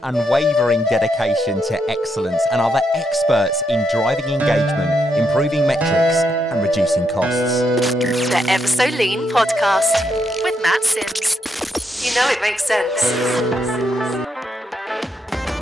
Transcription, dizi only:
0, 0, Header, 1, 2, 480
1, 0, Start_track
1, 0, Tempo, 715990
1, 95, Time_signature, 4, 2, 24, 8
1, 2494, Tempo, 707547
1, 5854, Tempo, 725514
1, 9540, End_track
2, 0, Start_track
2, 0, Title_t, "Dizi"
2, 0, Program_c, 0, 73
2, 90, Note_on_c, 0, 74, 96
2, 428, Note_off_c, 0, 74, 0
2, 449, Note_on_c, 0, 74, 72
2, 561, Note_off_c, 0, 74, 0
2, 565, Note_on_c, 0, 76, 89
2, 617, Note_on_c, 0, 79, 78
2, 627, Note_off_c, 0, 76, 0
2, 658, Note_on_c, 0, 76, 89
2, 668, Note_off_c, 0, 79, 0
2, 799, Note_on_c, 0, 74, 78
2, 809, Note_off_c, 0, 76, 0
2, 923, Note_on_c, 0, 71, 70
2, 933, Note_off_c, 0, 74, 0
2, 1048, Note_on_c, 0, 69, 68
2, 1058, Note_off_c, 0, 71, 0
2, 1103, Note_on_c, 0, 71, 70
2, 1113, Note_off_c, 0, 69, 0
2, 1149, Note_on_c, 0, 69, 65
2, 1159, Note_off_c, 0, 71, 0
2, 1210, Note_on_c, 0, 71, 66
2, 1220, Note_off_c, 0, 69, 0
2, 1262, Note_on_c, 0, 69, 60
2, 1272, Note_off_c, 0, 71, 0
2, 1315, Note_on_c, 0, 71, 64
2, 1325, Note_off_c, 0, 69, 0
2, 1371, Note_on_c, 0, 69, 72
2, 1381, Note_off_c, 0, 71, 0
2, 1528, Note_off_c, 0, 69, 0
2, 1532, Note_on_c, 0, 76, 81
2, 1565, Note_on_c, 0, 74, 74
2, 1575, Note_off_c, 0, 76, 0
2, 1625, Note_on_c, 0, 76, 83
2, 1635, Note_off_c, 0, 74, 0
2, 1883, Note_off_c, 0, 76, 0
2, 1887, Note_on_c, 0, 76, 74
2, 2000, Note_on_c, 0, 74, 80
2, 2011, Note_off_c, 0, 76, 0
2, 2050, Note_on_c, 0, 76, 71
2, 2060, Note_off_c, 0, 74, 0
2, 2094, Note_on_c, 0, 74, 82
2, 2104, Note_off_c, 0, 76, 0
2, 2484, Note_on_c, 0, 76, 89
2, 2494, Note_off_c, 0, 74, 0
2, 2817, Note_on_c, 0, 74, 75
2, 2827, Note_off_c, 0, 76, 0
2, 2956, Note_off_c, 0, 74, 0
2, 2960, Note_on_c, 0, 74, 81
2, 3040, Note_off_c, 0, 74, 0
2, 3044, Note_on_c, 0, 74, 78
2, 3147, Note_on_c, 0, 79, 57
2, 3157, Note_off_c, 0, 74, 0
2, 3189, Note_on_c, 0, 76, 85
2, 3199, Note_off_c, 0, 79, 0
2, 3423, Note_off_c, 0, 76, 0
2, 3427, Note_on_c, 0, 74, 79
2, 3661, Note_off_c, 0, 74, 0
2, 3682, Note_on_c, 0, 74, 84
2, 3873, Note_on_c, 0, 79, 60
2, 3884, Note_off_c, 0, 74, 0
2, 3920, Note_on_c, 0, 76, 93
2, 3930, Note_off_c, 0, 79, 0
2, 4223, Note_off_c, 0, 76, 0
2, 4347, Note_on_c, 0, 76, 54
2, 4394, Note_on_c, 0, 74, 86
2, 4404, Note_off_c, 0, 76, 0
2, 4685, Note_off_c, 0, 74, 0
2, 4880, Note_on_c, 0, 71, 81
2, 5338, Note_off_c, 0, 71, 0
2, 5358, Note_on_c, 0, 71, 64
2, 5588, Note_off_c, 0, 71, 0
2, 6086, Note_on_c, 0, 69, 77
2, 6314, Note_on_c, 0, 76, 90
2, 6324, Note_off_c, 0, 69, 0
2, 6441, Note_on_c, 0, 74, 78
2, 6450, Note_off_c, 0, 76, 0
2, 6562, Note_on_c, 0, 76, 82
2, 6572, Note_off_c, 0, 74, 0
2, 6804, Note_on_c, 0, 69, 79
2, 6814, Note_off_c, 0, 76, 0
2, 7538, Note_off_c, 0, 69, 0
2, 8447, Note_on_c, 0, 74, 44
2, 8496, Note_on_c, 0, 71, 64
2, 8506, Note_off_c, 0, 74, 0
2, 8733, Note_off_c, 0, 71, 0
2, 8737, Note_on_c, 0, 71, 73
2, 8780, Note_on_c, 0, 69, 61
2, 8790, Note_off_c, 0, 71, 0
2, 8832, Note_on_c, 0, 71, 76
2, 8842, Note_off_c, 0, 69, 0
2, 8978, Note_on_c, 0, 69, 72
2, 8987, Note_off_c, 0, 71, 0
2, 9097, Note_off_c, 0, 69, 0
2, 9099, Note_on_c, 0, 69, 56
2, 9216, Note_on_c, 0, 67, 72
2, 9226, Note_off_c, 0, 69, 0
2, 9540, Note_off_c, 0, 67, 0
2, 9540, End_track
0, 0, End_of_file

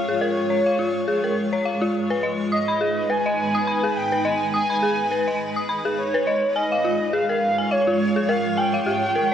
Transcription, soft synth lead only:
0, 0, Header, 1, 2, 480
1, 0, Start_track
1, 0, Tempo, 576923
1, 1615, Time_signature, 4, 2, 24, 8
1, 7768, End_track
2, 0, Start_track
2, 0, Title_t, "Soft synth lead"
2, 0, Program_c, 0, 80
2, 0, Note_on_c, 0, 77, 112
2, 175, Note_on_c, 0, 73, 92
2, 188, Note_off_c, 0, 77, 0
2, 1375, Note_off_c, 0, 73, 0
2, 2095, Note_on_c, 0, 75, 107
2, 2574, Note_on_c, 0, 80, 123
2, 2587, Note_off_c, 0, 75, 0
2, 3296, Note_on_c, 0, 79, 100
2, 3308, Note_off_c, 0, 80, 0
2, 3534, Note_on_c, 0, 80, 116
2, 3547, Note_off_c, 0, 79, 0
2, 3771, Note_off_c, 0, 80, 0
2, 3776, Note_on_c, 0, 80, 102
2, 4462, Note_off_c, 0, 80, 0
2, 4975, Note_on_c, 0, 73, 95
2, 5421, Note_off_c, 0, 73, 0
2, 5455, Note_on_c, 0, 75, 102
2, 5936, Note_on_c, 0, 77, 106
2, 5948, Note_off_c, 0, 75, 0
2, 6416, Note_on_c, 0, 73, 109
2, 6428, Note_off_c, 0, 77, 0
2, 6896, Note_on_c, 0, 77, 112
2, 6908, Note_off_c, 0, 73, 0
2, 7136, Note_on_c, 0, 79, 115
2, 7149, Note_off_c, 0, 77, 0
2, 7768, Note_off_c, 0, 79, 0
2, 7768, End_track
0, 0, End_of_file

